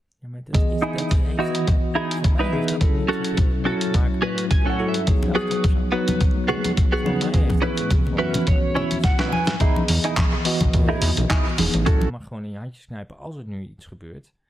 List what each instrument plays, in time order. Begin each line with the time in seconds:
0.53 tine electric piano E3 B3 G#4 D#5, kick, closed hi-hat
0.82 clean electric guitar D#4 E4 G#4
0.98 closed hi-hat
1.11 kick, closed hi-hat
1.38 tine electric piano E3 B3 F#4 D#5, clean electric guitar D#4 E4 F#4
1.55 closed hi-hat
1.67 kick, closed hi-hat
1.95 clean electric guitar D#4 E4 G#4
2.11 closed hi-hat
2.24 kick, closed hi-hat
2.39 clean electric guitar D#4 E4 B4
2.52 tine electric piano E3 B3 D#4 G#4
2.68 closed hi-hat
2.80 tine electric piano F#3 C#4 E4 A4, kick, closed hi-hat
3.08 clean electric guitar C#4 F#4 A4
3.24 closed hi-hat
3.37 kick, closed hi-hat
3.64 tine electric piano F#3 C#4 E4 F#4, clean electric guitar C#4 F#4 A4
3.81 closed hi-hat
3.94 kick, closed hi-hat
4.22 clean electric guitar C#4 F#4 B4
4.38 closed hi-hat
4.51 clean electric guitar G#5, kick, closed hi-hat
4.66 clean electric guitar C#4 F#4 A4
4.70 clean electric guitar F#5
4.78 tine electric piano F#3 C#4 E4 A4
4.88 clean electric guitar E5
4.94 closed hi-hat
5.07 tine electric piano F#3 B3 D#4 G#4, kick, closed hi-hat
5.23 high conga
5.35 clean electric guitar B3 F#4 G#4
5.51 closed hi-hat
5.64 kick, closed hi-hat, high conga
5.91 tine electric piano F#3 B3 D#4 F#4, clean electric guitar B3 F#4 B4
6.08 closed hi-hat, high conga, low conga
6.21 kick, closed hi-hat
6.48 clean electric guitar B3 F#4 G#4, low conga
6.64 closed hi-hat, high conga
6.77 kick, closed hi-hat
6.92 clean electric guitar B3 F#4 G#4
7.06 tine electric piano F#3 B3 D#4 G#4, high conga
7.21 closed hi-hat
7.33 tine electric piano E3 B3 C#4 G#4, kick, closed hi-hat
7.50 kick, high conga
7.62 clean electric guitar C#4 E4 B4
7.77 closed hi-hat
7.91 kick, closed hi-hat, high conga
8.07 low conga
8.18 tine electric piano E3 B3 C#4 F#4, clean electric guitar C#4 E4 B4
8.34 closed hi-hat, high conga, low conga
8.47 clean electric guitar C#5, kick, closed hi-hat
8.75 clean electric guitar C#4 E4 C#5 E5, low conga
8.91 closed hi-hat, high conga
9.04 clean electric guitar F#5, kick, snare, closed hi-hat
9.19 clean electric guitar C#4 E4 B4, snare
9.32 clean electric guitar G#5, high conga
9.47 snare, closed hi-hat
9.59 tine electric piano E3 B3 G#4 D#5, clean electric guitar D#4 E4 G#4, kick, closed hi-hat
9.76 high conga
9.88 analog synth bass E2, open hi-hat
10.04 clean electric guitar D#4 E4 G#4, closed hi-hat
10.17 kick, clap, closed hi-hat, high conga
10.32 muted clean electric guitar stroke
10.45 tine electric piano E3 B3 F#4 D#5, open hi-hat
10.60 analog synth bass B1, kick, closed hi-hat, high conga, low conga
10.73 analog synth bass E2, kick, closed hi-hat
10.89 clean electric guitar D#4 E4 G#4
11.01 analog synth bass E2, open hi-hat, low conga
11.17 analog synth bass B1, closed hi-hat, high conga
11.30 clean electric guitar D#4 E4 G#4, kick, clap, closed hi-hat
11.58 analog synth bass E1, tine electric piano E3 B3 D#4 G#4, muted clean electric guitar stroke, open hi-hat, high conga
11.74 analog synth bass A1, closed hi-hat
11.86 tine electric piano F#3 C#4 E4 A4, clean electric guitar C#4 F#4 A4, kick, closed hi-hat
12.01 high conga